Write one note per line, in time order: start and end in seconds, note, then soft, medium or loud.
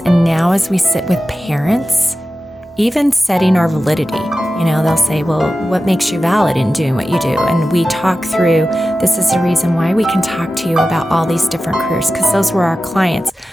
0.00 0.12 A1 medium
0.00 0.12 F#3 medium
0.00 0.12 C4 medium
0.00 0.12 F#4 medium
0.00 0.11 G4 soft
0.00 0.11 F#5 loud
0.00 0.12 A5 loud
0.07 1.10 B1 medium
0.07 0.85 D5 loud
0.22 0.42 B3 soft
0.34 0.55 G3 soft
0.47 0.68 B3 soft
0.59 0.81 E4 medium
0.73 0.86 F#4 soft
0.84 1.08 E4 soft
0.84 1.12 E5 medium
1.00 1.13 B3 medium
1.12 1.67 B1 medium
1.12 1.68 D#5 medium
1.28 1.49 B3 soft
1.41 1.63 A3 soft
1.55 1.65 B3 medium
1.64 3.33 E1 medium
1.64 3.31 E2 medium
1.64 3.32 G3 soft
1.64 3.33 B3 soft
1.64 3.33 G4 soft
1.64 2.82 E5 medium
3.36 3.54 A1 medium
3.36 3.54 A2 medium
3.36 4.09 C5 medium
3.36 4.13 A5 loud
3.55 3.70 A3 medium
3.55 3.70 C4 soft
3.55 3.71 E4 soft
3.73 3.88 A3 soft
3.73 3.88 C4 soft
3.73 3.88 E4 medium
3.90 4.03 A3 medium
3.90 4.04 C4 medium
3.90 4.04 E4 medium
4.05 4.20 A3 soft
4.05 4.20 C4 soft
4.05 4.20 E4 medium
4.12 4.30 D5 medium
4.12 4.31 B5 loud
4.22 4.37 A3 medium
4.22 4.37 C4 medium
4.22 4.37 E4 medium
4.32 4.38 D6 medium
4.37 4.54 A3 medium
4.37 4.54 C4 medium
4.37 4.54 E4 medium
4.37 4.85 E5 medium
4.37 4.88 C6 loud
4.56 4.70 A3 soft
4.56 4.71 C4 soft
4.56 4.71 E4 medium
4.72 4.87 A3 medium
4.72 4.87 C4 soft
4.72 4.88 E4 medium
4.87 5.05 E1 medium
4.87 5.05 E2 medium
4.87 5.36 D5 medium
4.87 5.39 B5 loud
5.07 5.21 G#3 medium
5.07 5.22 D4 soft
5.07 5.22 F4 medium
5.24 5.39 G#3 soft
5.24 5.39 D4 soft
5.24 5.39 F4 medium
5.40 5.56 G#3 medium
5.40 5.56 D4 medium
5.40 5.56 F4 medium
5.40 6.36 G#4 medium
5.40 6.40 F5 loud
5.58 5.73 G#3 soft
5.58 5.73 D4 medium
5.58 5.73 F4 medium
5.75 5.89 G#3 medium
5.75 5.89 D4 medium
5.75 5.90 F4 medium
5.91 6.05 G#3 medium
5.91 6.05 D4 medium
5.91 6.06 F4 medium
6.08 6.22 G#3 soft
6.08 6.22 D4 medium
6.08 6.22 F4 medium
6.24 6.38 G#3 medium
6.24 6.38 D4 medium
6.24 6.38 F4 medium
6.39 6.56 A1 medium
6.39 7.09 C5 medium
6.39 7.13 A5 loud
6.56 6.71 A3 medium
6.56 6.71 C4 medium
6.56 6.71 E4 medium
6.72 6.87 A3 soft
6.72 6.87 C4 medium
6.72 6.87 E4 medium
6.90 7.04 A3 medium
6.90 7.04 C4 medium
6.90 7.04 E4 medium
7.06 7.20 A3 medium
7.06 7.20 C4 medium
7.06 7.21 E4 medium
7.12 7.36 D5 medium
7.12 7.37 B5 loud
7.22 7.37 A3 medium
7.22 7.37 C4 medium
7.22 7.37 E4 medium
7.37 7.53 A3 medium
7.37 7.53 C4 medium
7.37 7.53 E4 medium
7.37 7.83 E5 medium
7.37 7.85 C6 loud
7.55 7.69 A3 medium
7.55 7.69 C4 medium
7.55 7.69 E4 medium
7.71 7.85 A3 medium
7.71 7.85 C4 medium
7.71 7.85 E4 medium
7.85 8.02 C2 medium
7.85 8.30 C5 medium
7.85 8.33 A5 loud
8.03 8.17 A3 medium
8.03 8.17 C4 medium
8.03 8.17 E4 medium
8.18 8.32 A3 medium
8.18 8.33 C4 medium
8.18 8.33 E4 medium
8.33 8.49 A3 medium
8.33 8.49 C4 medium
8.33 8.49 E4 medium
8.33 9.26 A4 medium
8.33 9.30 E5 loud
8.51 8.65 A3 medium
8.51 8.65 C4 medium
8.51 8.65 E4 medium
8.68 8.82 A3 medium
8.68 8.82 C4 medium
8.68 8.82 E4 medium
8.84 8.98 A3 medium
8.84 8.98 C4 medium
8.84 8.98 E4 medium
9.00 9.14 A3 medium
9.00 9.14 C4 medium
9.00 9.14 E4 medium
9.16 9.29 A3 medium
9.16 9.30 C4 medium
9.16 9.30 E4 medium
9.29 9.46 C2 medium
9.29 10.01 C5 medium
9.29 10.03 G5 loud
9.47 9.61 G3 medium
9.47 9.61 C4 medium
9.47 9.62 E4 medium
9.63 9.78 G3 medium
9.63 9.78 C4 medium
9.63 9.78 E4 medium
9.79 9.95 G3 medium
9.79 9.95 C4 medium
9.79 9.95 E4 medium
9.96 10.11 G3 medium
9.96 10.12 C4 medium
9.96 10.12 E4 medium
10.04 10.74 G5 loud
10.04 10.77 E6 loud
10.13 10.28 G3 medium
10.13 10.28 C4 medium
10.13 10.28 E4 medium
10.30 10.45 G3 medium
10.30 10.45 C4 medium
10.30 10.45 E4 medium
10.47 10.61 G3 medium
10.47 10.61 C4 medium
10.47 10.61 E4 medium
10.62 10.77 G3 medium
10.62 10.77 C4 medium
10.62 10.77 E4 medium
10.76 10.93 A1 medium
10.76 10.94 A2 medium
10.76 11.71 F#5 loud
10.76 11.74 D6 loud
10.95 11.09 F#3 medium
10.95 11.09 C4 medium
10.95 11.09 E4 medium
11.11 11.25 F#3 medium
11.11 11.25 C4 medium
11.11 11.25 E4 medium
11.27 11.41 F#3 medium
11.27 11.41 C4 medium
11.27 11.42 E4 medium
11.43 11.57 F#3 medium
11.43 11.58 C4 medium
11.43 11.58 E4 medium
11.59 11.73 F#3 medium
11.59 11.74 C4 medium
11.59 11.74 E4 medium
11.73 11.90 F#3 medium
11.73 11.90 C4 medium
11.73 11.90 E4 medium
11.73 12.20 E5 medium
11.73 12.23 C6 loud
11.92 12.06 F#3 medium
11.92 12.06 C4 medium
11.92 12.07 E4 medium
12.09 12.23 F#3 medium
12.09 12.23 C4 medium
12.09 12.23 E4 medium
12.23 12.40 A1 medium
12.23 12.41 A2 medium
12.23 13.23 D#5 loud
12.23 13.27 B5 loud
12.42 12.57 F#3 medium
12.42 12.57 B3 medium
12.42 12.57 D#4 medium
12.59 12.73 F#3 medium
12.59 12.74 B3 medium
12.59 12.74 D#4 medium
12.76 12.91 F#3 medium
12.76 12.91 B3 medium
12.76 12.91 D#4 medium
12.93 13.08 F#3 medium
12.93 13.08 B3 medium
12.93 13.08 D#4 medium
13.11 13.26 F#3 medium
13.11 13.26 B3 medium
13.11 13.26 D#4 medium